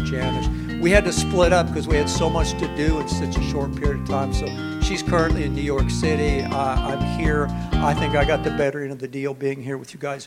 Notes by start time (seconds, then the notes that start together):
Already playing: D#2 D#3
0.21 A#1 A4, cross-stick, closed hi-hat
0.33 closed hi-hat
0.45 muted clean electric guitar stroke, kick, closed hi-hat
0.69 A#3, closed hi-hat
0.82 closed hi-hat
0.94 G4, kick, closed hi-hat
1.07 cross-stick
1.17 D#2 G4, closed hi-hat
1.31 closed hi-hat
1.42 E2 A#2, kick, cross-stick, closed hi-hat
1.67 closed hi-hat
1.79 closed hi-hat
1.90 F2 F3 A3 C4 A4, kick, cross-stick, closed hi-hat
2.15 C2 A4, cross-stick, closed hi-hat
2.27 closed hi-hat
2.39 C4, kick, closed hi-hat
2.63 F3, cross-stick, closed hi-hat
2.76 closed hi-hat
2.87 A4, kick, closed hi-hat
3.01 cross-stick
3.12 F2 C4, closed hi-hat
3.24 closed hi-hat
3.35 D2 C3, kick, cross-stick, closed hi-hat
3.60 closed hi-hat
3.73 closed hi-hat
3.84 C2 C3, kick, cross-stick, closed hi-hat
4.09 G2 G4, cross-stick, closed hi-hat
4.22 closed hi-hat
4.33 C4, kick, closed hi-hat
4.47 D#4
4.58 D#3, closed hi-hat
4.72 closed hi-hat
4.82 G4, kick, closed hi-hat
4.94 cross-stick
5.06 C2 C4, closed hi-hat
5.18 D#4, closed hi-hat
5.30 C2, muted clean electric guitar stroke, kick, cross-stick, closed hi-hat
5.54 closed hi-hat
5.67 closed hi-hat
5.78 A#1 A#2, kick, cross-stick, closed hi-hat
6.03 F2 F4, cross-stick, closed hi-hat
6.16 closed hi-hat
6.28 C4, kick, closed hi-hat
6.39 D4
6.51 F3, cross-stick, closed hi-hat
6.64 closed hi-hat
6.76 F4, kick, closed hi-hat
6.89 cross-stick
7.01 A#1 D4, closed hi-hat
7.13 closed hi-hat
7.24 A#1 F2, kick, cross-stick, closed hi-hat
7.49 closed hi-hat
7.61 closed hi-hat
7.71 D#2 D#3 A#3 D#4 G4, kick, cross-stick, closed hi-hat
7.97 A#1 A4, cross-stick, closed hi-hat
8.10 closed hi-hat
8.21 G4, kick, closed hi-hat
8.44 A#3, closed hi-hat
8.59 closed hi-hat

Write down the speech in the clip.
Janish. We had to split up because we had so much to do in such a short period of time. So she's currently in New York City. Uh, I'm here. I think I got the better end of the deal being here with you guys